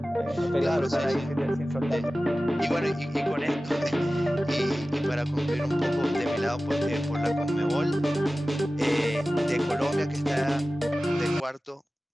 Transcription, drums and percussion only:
0.15 closed hi-hat medium
0.37 closed hi-hat medium
0.59 closed hi-hat medium
0.82 closed hi-hat medium
0.93 snare soft
1.04 closed hi-hat medium
1.15 snare soft
1.26 closed hi-hat medium
1.37 snare soft
1.48 closed hi-hat medium
1.70 closed hi-hat medium
1.82 snare soft
1.93 open hi-hat medium
2.15 closed hi-hat medium
2.26 snare soft
2.37 closed hi-hat medium
2.48 snare soft
2.59 closed hi-hat medium
2.70 snare medium
2.82 closed hi-hat medium
3.04 closed hi-hat medium
3.15 snare soft
3.26 closed hi-hat medium
3.37 snare soft
3.48 snare loud
3.48 closed hi-hat medium
3.70 snare medium
3.70 closed hi-hat medium
3.93 snare medium
3.93 closed hi-hat medium
4.15 closed hi-hat medium
4.37 closed hi-hat medium
4.48 snare soft
4.59 closed hi-hat medium
4.70 snare soft
4.81 closed hi-hat medium
4.93 snare soft
5.04 closed hi-hat medium
5.26 closed hi-hat medium
5.37 snare soft
5.48 open hi-hat medium
5.70 closed hi-hat medium
5.82 snare soft
5.92 closed hi-hat medium
6.04 snare soft
6.15 closed hi-hat medium
6.26 snare soft
6.37 closed hi-hat medium
6.59 closed hi-hat medium
6.70 snare soft
6.81 closed hi-hat medium
6.93 snare soft
7.04 closed hi-hat medium
7.26 closed hi-hat medium
7.48 closed hi-hat medium
7.70 closed hi-hat medium
7.92 closed hi-hat medium
8.04 snare soft
8.15 closed hi-hat medium
8.26 snare soft
8.37 closed hi-hat medium
8.48 snare soft
8.59 closed hi-hat medium
8.81 snare medium
8.81 closed hi-hat medium
8.87 snare medium
8.87 closed hi-hat medium
8.92 snare medium
8.92 closed hi-hat medium
8.98 snare medium
8.98 closed hi-hat medium
9.04 open hi-hat medium
9.26 closed hi-hat medium
9.37 snare soft
9.48 closed hi-hat medium
9.59 snare soft
9.70 closed hi-hat medium
9.81 snare soft
9.92 closed hi-hat medium
10.15 closed hi-hat medium
10.26 snare soft
10.37 closed hi-hat medium
10.48 snare soft
10.59 closed hi-hat medium
10.81 closed hi-hat medium
11.04 closed hi-hat medium
11.26 closed hi-hat medium

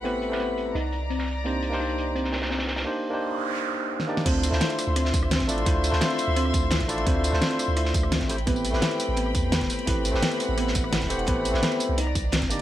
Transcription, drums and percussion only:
0.05 closed hi-hat medium
0.22 closed hi-hat medium
0.32 snare medium
0.40 closed hi-hat medium
0.58 closed hi-hat medium
0.76 closed hi-hat medium
0.92 closed hi-hat medium
1.10 closed hi-hat medium
1.18 snare soft
1.27 closed hi-hat medium
1.46 closed hi-hat medium
1.62 closed hi-hat medium
1.72 snare soft
1.80 open hi-hat medium
1.89 closed hi-hat soft
1.98 closed hi-hat medium
2.16 closed hi-hat medium
2.24 snare soft
2.32 snare loud
2.32 open hi-hat medium
2.42 snare loud
2.42 open hi-hat medium
2.51 snare medium
2.51 open hi-hat medium
2.59 snare medium
2.59 open hi-hat medium
2.67 snare medium
2.67 open hi-hat medium
2.76 snare loud
2.76 open hi-hat medium
4.00 snare medium
4.17 snare medium
4.26 kick loud
4.26 closed hi-hat loud
4.26 closed hi-hat medium
4.26 crash loud
4.43 closed hi-hat medium
4.43 tambourine medium
4.52 snare medium
4.61 snare loud
4.61 closed hi-hat medium
4.61 open hi-hat medium
4.70 closed hi-hat soft
4.79 cross-stick soft
4.79 closed hi-hat medium
4.79 tambourine medium
4.96 cross-stick medium
4.96 closed hi-hat medium
4.96 closed hi-hat loud
5.05 snare medium
5.14 kick loud
5.14 closed hi-hat medium
5.14 tambourine medium
5.23 cross-stick soft
5.31 snare loud
5.31 closed hi-hat medium
5.40 kick medium
5.40 snare soft
5.40 closed hi-hat soft
5.49 closed hi-hat medium
5.49 tambourine medium
5.58 closed hi-hat soft
5.66 kick loud
5.66 closed hi-hat loud
5.84 closed hi-hat medium
5.84 tambourine medium
5.92 snare medium
6.01 snare loud
6.01 closed hi-hat medium
6.10 closed hi-hat soft
6.18 closed hi-hat medium
6.18 tambourine medium
6.36 closed hi-hat medium
6.45 cross-stick soft
6.54 kick loud
6.54 closed hi-hat medium
6.54 tambourine medium
6.71 snare loud
6.71 closed hi-hat medium
6.80 kick medium
6.80 snare soft
6.80 closed hi-hat soft
6.89 closed hi-hat medium
6.89 tambourine medium
6.98 closed hi-hat soft
7.07 kick loud
7.07 closed hi-hat medium
7.24 closed hi-hat medium
7.24 tambourine medium
7.33 snare soft
7.42 snare loud
7.42 closed hi-hat medium
7.42 open hi-hat medium
7.51 closed hi-hat soft
7.59 cross-stick soft
7.59 closed hi-hat medium
7.59 tambourine medium
7.76 cross-stick medium
7.76 closed hi-hat loud
7.76 closed hi-hat medium
7.85 snare medium
7.94 kick loud
7.94 closed hi-hat medium
7.94 tambourine medium
8.03 cross-stick soft
8.12 snare loud
8.12 closed hi-hat medium
8.21 kick medium
8.21 snare soft
8.21 closed hi-hat soft
8.29 closed hi-hat medium
8.29 tambourine medium
8.38 closed hi-hat soft
8.47 kick loud
8.47 closed hi-hat medium
8.56 tambourine soft
8.65 closed hi-hat medium
8.65 tambourine medium
8.73 snare soft
8.82 snare loud
8.82 closed hi-hat medium
8.91 closed hi-hat soft
9.00 closed hi-hat medium
9.00 tambourine medium
9.16 closed hi-hat medium
9.26 cross-stick soft
9.35 kick loud
9.35 closed hi-hat medium
9.35 tambourine medium
9.52 snare loud
9.52 closed hi-hat medium
9.61 kick medium
9.61 snare medium
9.61 closed hi-hat soft
9.70 closed hi-hat medium
9.70 tambourine medium
9.79 closed hi-hat soft
9.87 kick loud
9.87 closed hi-hat medium
9.87 closed hi-hat loud
10.05 closed hi-hat medium
10.05 tambourine medium
10.15 snare soft
10.22 snare loud
10.22 closed hi-hat medium
10.22 open hi-hat medium
10.31 closed hi-hat soft
10.40 cross-stick soft
10.40 closed hi-hat medium
10.40 tambourine medium
10.58 cross-stick soft
10.58 closed hi-hat medium
10.67 snare medium
10.75 kick loud
10.75 closed hi-hat medium
10.75 tambourine medium
10.84 cross-stick soft
10.93 snare loud
10.93 closed hi-hat medium
11.01 kick medium
11.01 snare soft
11.01 closed hi-hat soft
11.10 closed hi-hat medium
11.10 tambourine medium
11.19 closed hi-hat soft
11.27 kick loud
11.27 closed hi-hat medium
11.45 closed hi-hat medium
11.45 tambourine medium
11.54 snare medium
11.63 snare loud
11.63 closed hi-hat medium
11.72 closed hi-hat soft
11.80 closed hi-hat medium
11.80 tambourine medium
11.98 closed hi-hat loud
11.98 closed hi-hat medium
12.07 cross-stick soft
12.15 kick loud
12.15 closed hi-hat medium
12.15 tambourine medium
12.32 snare loud
12.32 closed hi-hat medium
12.42 kick medium
12.42 snare soft
12.42 closed hi-hat soft
12.50 closed hi-hat medium
12.50 tambourine medium

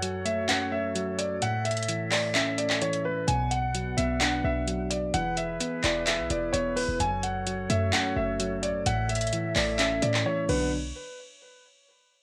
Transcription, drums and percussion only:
0.02 closed hi-hat medium
0.26 closed hi-hat medium
0.49 clap loud
0.49 closed hi-hat medium
0.96 closed hi-hat medium
1.19 closed hi-hat medium
1.42 closed hi-hat medium
1.65 closed hi-hat medium
1.71 closed hi-hat soft
1.77 closed hi-hat soft
1.83 closed hi-hat medium
1.89 closed hi-hat medium
2.12 clap medium
2.12 open hi-hat medium
2.35 clap loud
2.35 closed hi-hat medium
2.58 closed hi-hat medium
2.70 clap medium
2.82 closed hi-hat medium
2.93 closed hi-hat soft
3.28 closed hi-hat medium
3.51 closed hi-hat medium
3.75 closed hi-hat medium
3.98 closed hi-hat medium
4.21 clap loud
4.21 closed hi-hat medium
4.68 closed hi-hat medium
4.91 closed hi-hat medium
5.14 closed hi-hat medium
5.37 closed hi-hat medium
5.60 closed hi-hat medium
5.84 clap medium
5.84 closed hi-hat medium
6.07 clap loud
6.07 closed hi-hat medium
6.30 closed hi-hat medium
6.54 closed hi-hat medium
6.77 open hi-hat medium
7.00 closed hi-hat medium
7.23 closed hi-hat medium
7.47 closed hi-hat medium
7.70 closed hi-hat medium
7.93 clap loud
7.93 closed hi-hat medium
8.40 closed hi-hat medium
8.63 closed hi-hat medium
8.86 closed hi-hat medium
9.09 closed hi-hat medium
9.15 closed hi-hat medium
9.21 closed hi-hat soft
9.27 closed hi-hat medium
9.33 closed hi-hat medium
9.56 clap loud
9.56 open hi-hat medium
9.79 clap loud
9.79 closed hi-hat medium
10.02 closed hi-hat medium
10.14 clap medium
10.49 crash medium

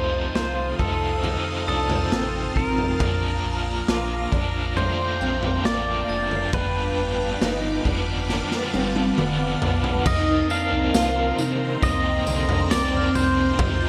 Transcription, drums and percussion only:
0.35 snare medium
0.79 kick medium
0.79 floor tom medium
1.24 floor tom medium
1.90 floor tom medium
2.12 snare loud
2.56 kick medium
2.78 floor tom soft
3.00 kick loud
3.00 floor tom loud
3.88 snare loud
4.32 kick medium
4.32 floor tom medium
4.77 floor tom medium
5.43 floor tom medium
5.65 snare loud
6.31 floor tom medium
6.53 kick loud
6.53 floor tom loud
7.41 snare loud
7.85 kick medium
7.85 floor tom medium
8.30 snare medium
8.51 snare soft
8.74 high tom medium
8.96 high tom medium
9.18 mid tom medium
9.62 floor tom medium
9.84 floor tom medium
10.06 kick loud
10.06 floor tom loud
10.06 crash loud
10.50 tambourine medium
10.94 snare loud
10.94 tambourine medium
11.38 tambourine medium
11.82 kick medium
11.82 floor tom medium
11.82 tambourine medium
12.27 tambourine medium
12.49 floor tom medium
12.71 snare loud
12.71 tambourine loud
12.93 floor tom medium
13.15 floor tom medium
13.15 tambourine medium
13.59 kick loud
13.59 floor tom loud

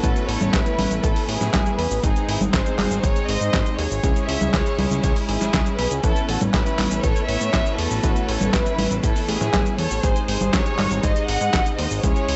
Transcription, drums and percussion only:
0.04 kick loud
0.04 closed hi-hat loud
0.04 cabasa medium
0.16 closed hi-hat soft
0.16 cabasa soft
0.29 open hi-hat loud
0.41 closed hi-hat soft
0.41 high conga medium
0.41 cabasa medium
0.54 kick loud
0.54 snare loud
0.54 clap medium
0.54 closed hi-hat loud
0.54 cabasa soft
0.66 closed hi-hat soft
0.66 cabasa soft
0.79 open hi-hat loud
0.79 high conga medium
0.91 closed hi-hat soft
0.91 cabasa medium
1.04 kick loud
1.04 closed hi-hat medium
1.04 cabasa soft
1.16 open hi-hat medium
1.16 cabasa soft
1.29 open hi-hat loud
1.41 snare soft
1.41 closed hi-hat soft
1.41 cabasa medium
1.54 kick loud
1.54 snare loud
1.54 clap medium
1.54 closed hi-hat medium
1.54 high conga medium
1.54 cabasa soft
1.66 closed hi-hat soft
1.66 cabasa soft
1.79 open hi-hat loud
1.91 cabasa medium
2.04 kick loud
2.04 closed hi-hat medium
2.04 cabasa medium
2.16 closed hi-hat soft
2.16 cabasa soft
2.29 open hi-hat loud
2.41 closed hi-hat soft
2.41 high conga medium
2.41 cabasa medium
2.54 kick loud
2.54 snare loud
2.54 clap loud
2.54 closed hi-hat medium
2.54 cabasa soft
2.66 closed hi-hat soft
2.66 cabasa soft
2.79 clap medium
2.79 open hi-hat loud
2.79 high conga medium
2.91 closed hi-hat soft
2.91 cabasa medium
3.04 kick loud
3.04 closed hi-hat medium
3.04 cabasa soft
3.16 closed hi-hat soft
3.16 cabasa soft
3.29 open hi-hat loud
3.41 closed hi-hat soft
3.41 cabasa medium
3.54 kick loud
3.54 snare loud
3.54 clap medium
3.54 closed hi-hat medium
3.54 cabasa soft
3.66 closed hi-hat soft
3.66 cabasa soft
3.79 open hi-hat loud
3.91 cabasa medium
4.04 kick loud
4.04 closed hi-hat medium
4.04 cabasa medium
4.16 closed hi-hat soft
4.16 cabasa soft
4.29 open hi-hat loud
4.41 closed hi-hat soft
4.41 high conga medium
4.41 cabasa medium
4.54 kick loud
4.54 snare loud
4.54 clap medium
4.54 closed hi-hat medium
4.54 cabasa medium
4.66 closed hi-hat soft
4.66 cabasa soft
4.79 open hi-hat loud
4.79 high conga medium
4.91 closed hi-hat soft
4.91 cabasa medium
5.04 kick loud
5.04 closed hi-hat medium
5.04 cabasa medium
5.16 open hi-hat medium
5.16 cabasa soft
5.29 open hi-hat loud
5.41 snare soft
5.41 cabasa medium
5.54 kick loud
5.54 snare loud
5.54 clap medium
5.54 closed hi-hat medium
5.54 high conga medium
5.54 cabasa soft
5.66 closed hi-hat soft
5.66 cabasa soft
5.79 open hi-hat loud
5.91 closed hi-hat soft
5.91 cabasa medium
6.04 kick loud
6.04 closed hi-hat medium
6.04 cabasa medium
6.16 closed hi-hat soft
6.16 cabasa soft
6.29 open hi-hat loud
6.41 closed hi-hat soft
6.41 high conga medium
6.41 cabasa medium
6.54 kick loud
6.54 snare loud
6.54 clap medium
6.54 closed hi-hat medium
6.54 cabasa medium
6.66 closed hi-hat soft
6.66 cabasa soft
6.79 clap medium
6.79 open hi-hat loud
6.79 high conga medium
6.91 closed hi-hat soft
6.91 cabasa medium
7.04 kick loud
7.04 closed hi-hat medium
7.04 cabasa medium
7.16 closed hi-hat soft
7.16 cabasa soft
7.29 open hi-hat loud
7.41 closed hi-hat soft
7.41 cabasa medium
7.54 kick loud
7.54 snare loud
7.54 clap medium
7.54 closed hi-hat medium
7.54 cabasa medium
7.66 closed hi-hat soft
7.66 cabasa soft
7.78 open hi-hat loud
7.91 cabasa medium
8.04 kick loud
8.04 closed hi-hat loud
8.04 cabasa medium
8.16 closed hi-hat soft
8.16 cabasa soft
8.29 open hi-hat loud
8.41 closed hi-hat soft
8.41 high conga medium
8.41 cabasa medium
8.54 kick loud
8.54 snare loud
8.54 clap medium
8.54 closed hi-hat loud
8.54 cabasa medium
8.66 closed hi-hat soft
8.66 cabasa soft
8.79 open hi-hat loud
8.79 high conga medium
8.91 closed hi-hat soft
8.91 cabasa medium
9.04 kick loud
9.04 closed hi-hat medium
9.04 cabasa medium
9.16 open hi-hat medium
9.16 cabasa soft
9.29 open hi-hat loud
9.41 snare soft
9.41 cabasa medium
9.53 kick loud
9.53 snare loud
9.53 clap medium
9.53 closed hi-hat medium
9.53 high conga medium
9.53 cabasa medium
9.66 closed hi-hat soft
9.66 cabasa soft
9.78 open hi-hat loud
9.91 cabasa medium
10.04 kick loud
10.04 closed hi-hat loud
10.04 cabasa medium
10.16 closed hi-hat soft
10.16 cabasa soft
10.28 open hi-hat loud
10.41 closed hi-hat soft
10.41 high conga medium
10.41 cabasa medium
10.53 kick loud
10.53 snare loud
10.53 clap medium
10.53 closed hi-hat loud
10.53 cabasa medium
10.66 closed hi-hat soft
10.66 cabasa soft
10.78 clap medium
10.78 open hi-hat loud
10.78 high conga medium
10.91 closed hi-hat soft
10.91 cabasa medium
11.03 kick loud
11.03 closed hi-hat medium
11.03 cabasa medium
11.16 closed hi-hat soft
11.16 cabasa soft
11.28 open hi-hat loud
11.41 closed hi-hat soft
11.41 cabasa medium
11.53 kick loud
11.53 snare loud
11.53 clap medium
11.53 closed hi-hat loud
11.53 cabasa soft
11.66 closed hi-hat soft
11.66 cabasa soft
11.79 open hi-hat loud
11.91 cabasa medium
12.04 kick loud
12.04 closed hi-hat loud
12.04 cabasa medium
12.16 closed hi-hat soft
12.16 cabasa soft
12.29 open hi-hat loud

